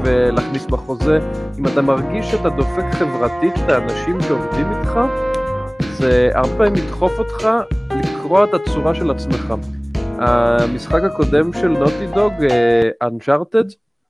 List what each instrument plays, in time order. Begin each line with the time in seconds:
Already playing: upright bass F#1, grand piano E3 G#3 A#3 C#4
0.01 tenor saxophone F3, flugelhorn F4
0.05 kick, closed hi-hat, shaker
0.07 tenor saxophone F#3, flugelhorn F#4, shaker
0.25 upright bass G#1, high conga, shaker
0.37 snare, closed hi-hat, shaker
0.57 shaker
0.69 kick, low conga, shaker
0.89 shaker
1.00 upright bass G#1, grand piano D#3 F3 A#3 C4, kick, closed hi-hat, shaker
1.21 shaker
1.34 shaker
1.53 shaker
1.64 grand piano D#3 F3 A#3 C4, snare, closed hi-hat, shaker
1.85 muted upright bass stroke, shaker
1.95 upright bass A#1, grand piano D#3 F3 A#3 C#4, tenor saxophone F3, flugelhorn F4, low conga, shaker
2.03 grand piano D#4
2.18 shaker
2.29 closed hi-hat, shaker
2.48 shaker
2.61 kick, closed hi-hat, shaker
2.79 upright bass C2, high conga, shaker
2.91 snare, closed hi-hat, shaker
3.11 shaker
3.23 upright bass D#2, low conga, shaker
3.44 shaker
3.56 upright bass G#1, grand piano D#3 F3 A#3 C4, tenor saxophone G#3, flugelhorn G#4, kick, closed hi-hat, shaker
3.76 tenor saxophone G#3, flugelhorn G#4, shaker
3.89 closed hi-hat, shaker
4.08 shaker
4.14 tenor saxophone C4, flugelhorn C5
4.20 grand piano D#3 F3 A#3 D#4, tenor saxophone A#3, flugelhorn A#4, snare, closed hi-hat, shaker
4.39 muted upright bass stroke, shaker
4.51 upright bass G1, grand piano D#3 F3 A#3 D#4, snare, low conga, shaker
4.73 shaker
4.84 tenor saxophone C4, flugelhorn C5, kick, low conga, shaker
5.03 shaker
5.15 upright bass F1, shaker
5.35 high conga, shaker
5.46 upright bass G1, shaker
5.67 shaker
5.79 upright bass C#2, snare, low conga, shaker
5.99 upright bass D#2, snare, shaker
6.11 upright bass G#1, kick, closed hi-hat, shaker
6.31 shaker
6.43 grand piano F3 A#3 C4 G#4, closed hi-hat, high conga, shaker
6.63 shaker
6.75 snare, closed hi-hat, high conga, shaker
6.95 shaker
7.06 grand piano A#4, low conga, shaker
7.28 shaker
7.39 closed hi-hat, low conga, shaker
7.58 muted upright bass stroke, shaker
7.71 upright bass C2, kick, shaker
7.90 grand piano G4, high conga, shaker
8.02 snare, closed hi-hat, shaker
8.22 shaker
8.34 grand piano G#4, low conga, shaker
8.55 shaker
8.67 upright bass C#2, grand piano E3 B3 D#4 B4, kick, closed hi-hat, shaker
8.87 shaker
8.99 high conga, shaker
9.19 shaker
9.30 snare, closed hi-hat, high conga, shaker
9.51 shaker
9.62 low conga, shaker
9.84 shaker
9.95 upright bass F#1, grand piano G#3 A#3 E4, kick, closed hi-hat, low conga, shaker
10.13 muted upright bass stroke, shaker
10.27 upright bass G#1, grand piano C#5, kick, closed hi-hat, shaker
10.46 high conga, shaker
10.57 snare, closed hi-hat, shaker
10.78 shaker
10.90 grand piano D#5, kick, low conga, shaker
11.11 shaker
11.22 upright bass G#1, kick, closed hi-hat, shaker
11.42 shaker
11.54 grand piano A#3 C4 F4, high conga, shaker
11.74 grand piano C5, shaker
11.86 snare, closed hi-hat, high conga, shaker
12.07 shaker
12.13 grand piano F5
12.17 grand piano E5, low conga, shaker
12.19 shaker
12.40 shaker
12.49 grand piano F5, closed hi-hat, low conga, shaker
12.70 muted upright bass stroke, shaker